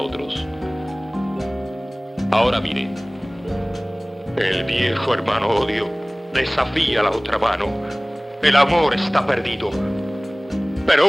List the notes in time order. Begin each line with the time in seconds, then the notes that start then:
Already playing: G#3 C4 F#4 A#4 C5 D#5 F#5
0.09 D#2, kick, closed hi-hat
0.35 D#2 D#3, kick, cross-stick, closed hi-hat
0.61 D#2 C4 F#4 A#4 F#5, closed hi-hat
0.87 G#5, closed hi-hat
1.13 G3 C4 F4 C6, kick, closed hi-hat
1.36 C#2 C#3 G4 C5 D#5, kick, cross-stick, closed hi-hat
1.42 F5
1.65 closed hi-hat
1.91 closed hi-hat
2.17 G#1 G3 C4 F4, kick, cross-stick, closed hi-hat
2.44 G#1 G#2, kick, closed hi-hat
2.69 G#1 G3 C4 F4, closed hi-hat
2.96 cross-stick, closed hi-hat
3.21 F3 A#3 C#4, kick, closed hi-hat
3.45 G1 G2 A4 A#4, kick, closed hi-hat
3.49 C#5 F5
3.74 cross-stick, closed hi-hat
4.00 closed hi-hat
4.26 A#1 E3 A#3 C#4, kick, closed hi-hat
4.49 C2 G4 A#4 C#5, kick, cross-stick, closed hi-hat
4.53 C3 E5
4.78 G2 E3 A#3 C#4, closed hi-hat
5.04 E5, closed hi-hat
5.30 G#5, kick, closed hi-hat
5.54 F2 F3 A#3 D#4 G#4 A#4 D#5, kick, cross-stick, closed hi-hat
5.58 G#4 G5
5.82 closed hi-hat
6.08 closed hi-hat
6.34 C2 A#3 D#4 G#4, kick, cross-stick, closed hi-hat
6.60 C2 C3, kick, closed hi-hat
6.87 C2 A#3 D#4 G#4, closed hi-hat
7.12 cross-stick, closed hi-hat
7.38 kick, closed hi-hat
7.62 A#1 A#2 G#3 C#4 F4 G#4 C5 C#5, kick, closed hi-hat
7.68 F5
7.90 cross-stick, closed hi-hat
8.16 closed hi-hat
8.42 A#1 G3 C#4 F#4, kick, closed hi-hat
8.67 A1 A2 B4 C#5, kick, cross-stick, closed hi-hat
8.71 F#5
8.93 E2 G3 C#4 F#4, closed hi-hat
9.20 closed hi-hat
9.46 kick, closed hi-hat
9.70 G#1 G#2 G3 C4 D#4 G4 A#4 C5, kick, cross-stick, closed hi-hat
9.76 D#5
9.98 closed hi-hat
10.24 closed hi-hat
10.50 D#2 G3 C4 D#4, kick, cross-stick, closed hi-hat
10.76 D#2 D#3, kick, closed hi-hat